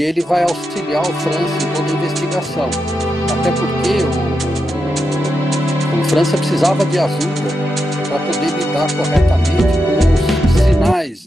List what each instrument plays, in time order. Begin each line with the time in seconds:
0.19 string section D3 G3 E4 F#4, cabasa
0.48 cabasa
0.63 cabasa
0.76 cabasa
1.04 cabasa
1.19 cabasa
1.32 cabasa
1.60 cabasa
1.75 cabasa
1.88 cabasa
2.16 cabasa
2.31 cabasa
2.44 string section E2 C3 A3 B3 G4, cabasa
2.72 cabasa
2.88 cabasa
3.00 cabasa
3.28 cabasa
3.43 cabasa
3.56 cabasa
3.84 cabasa
3.99 cabasa
4.12 cabasa
4.40 cabasa
4.55 cabasa
4.68 string section D3 F#3 C4 E4, cabasa
4.96 cabasa
5.12 cabasa
5.24 cabasa
5.52 cabasa
5.68 cabasa
5.81 cabasa
6.09 cabasa
6.24 cabasa
6.37 cabasa
6.65 cabasa
6.80 cabasa
6.92 string section G3 B3 F#5, cabasa
7.21 cabasa
7.36 cabasa
7.49 cabasa
7.77 cabasa
7.92 cabasa
8.05 cabasa
8.33 cabasa
8.48 cabasa
8.61 cabasa
8.89 cabasa
9.04 cabasa
9.14 upright bass E2, nylon-string guitar E3 E4 F#4 G4 D5, string section G3 E4, kick, cabasa
9.45 cabasa
9.58 nylon-string guitar E3 E4 F#4 G4 D5, kick, high conga, low conga, cabasa
9.73 cabasa
9.98 upright bass E1, nylon-string guitar E3 E4 F#4 G4 E5, high conga, cabasa
10.16 upright bass D2, cabasa
10.29 snare, cabasa
10.43 upright bass E1, high conga, low conga
10.54 upright bass B1, nylon-string guitar E3 E4 F#4 G4 D5, cabasa
10.72 upright bass G2, kick, cabasa
10.85 high conga, cabasa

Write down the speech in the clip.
ele vai auxiliar o França em toda a investigação. Até porque o, o, o França precisava de ajuda para poder lidar corretamente com os sinais